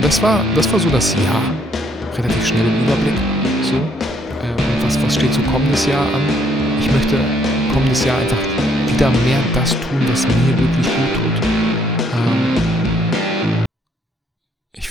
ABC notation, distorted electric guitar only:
X:1
M:4/4
L:1/8
Q:1/4=105
K:D
V:1 name="Distorted electric guitar" clef=bass
[A,,E,A,]3 [G,,D,G,] [=C,G,=C] z3 | [A,,E,A,]3 [G,,D,G,] [=C,G,=C] z3 | [D,A,D]3 [=C,G,=C] [G,DG]2 [D,A,D]2 | [D,A,D]3 [=C,G,=C] [G,DG]2 [D,A,D]2 |
[A,,E,A,] [A,,E,] z [=C,G,=C] [A,,E,] [A,,E,] [G,DG] [A,,E,] | [A,,E,A,] [A,,E,] z [=C,G,=C] [A,,E,] [A,,E,] [G,DG] [A,,E,] |]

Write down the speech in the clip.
das war, das war so das Jahr. Relativ schnell im Überblick. So. Äh, und was, was steht so kommendes Jahr an? Ich möchte kommendes Jahr einfach wieder mehr das tun, was mir wirklich gut tut. Ähm, ich